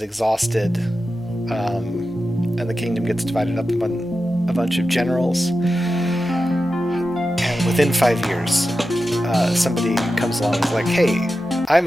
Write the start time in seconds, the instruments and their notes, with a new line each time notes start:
0.42 synth keys A#2
0.64 synth keys F3
0.85 synth keys A#2
1.07 synth keys A#3
1.29 synth keys A#2
1.51 synth keys C#4
1.72 synth keys A#2
1.94 synth keys F4
2.16 synth keys A#2
2.38 synth keys F3
2.59 synth keys A#2
2.81 synth keys A#3
3.03 synth keys A#2
3.25 synth keys C#4
3.46 synth keys A#2
3.68 synth keys F4
3.90 synth keys F3
4.12 synth keys A3
4.33 synth keys F3
4.55 synth keys C4
4.77 synth keys F3
4.99 synth keys F4
5.20 synth keys F3
5.42 synth keys F5
5.64 synth keys F3
5.85 synth keys A3
6.07 synth keys F3
6.29 synth keys C4
6.51 synth keys F3
6.72 synth keys F4
6.94 synth keys F3
7.16 synth keys F5
7.38 synth keys A#2, crash
7.59 synth keys F3, closed hi-hat
7.81 synth keys A#2, closed hi-hat
8.03 synth keys A#3, closed hi-hat
8.24 synth keys A#2, snare, clap
8.46 synth keys C#4, closed hi-hat
8.68 synth keys A#2, closed hi-hat
8.79 cross-stick
8.90 synth keys F4, closed hi-hat
8.95 closed hi-hat
9.01 closed hi-hat
9.06 closed hi-hat
9.12 synth keys A#2, closed hi-hat
9.33 synth keys F3, open hi-hat
9.55 synth keys A#2, closed hi-hat
9.77 synth keys A#3, closed hi-hat
9.98 synth keys A#2, snare, clap
10.20 synth keys C#4, closed hi-hat
10.42 synth keys A#2, closed hi-hat
10.53 cross-stick
10.63 synth keys F4, snare, clap
10.85 synth keys F3, closed hi-hat
11.07 synth keys A3, closed hi-hat
11.29 synth keys F3, closed hi-hat
11.51 synth keys C4, closed hi-hat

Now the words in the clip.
exhausted, um, and the kingdom gets divided up among a bunch of generals. And within five years, uh, somebody comes along and is like, "Hey, I'm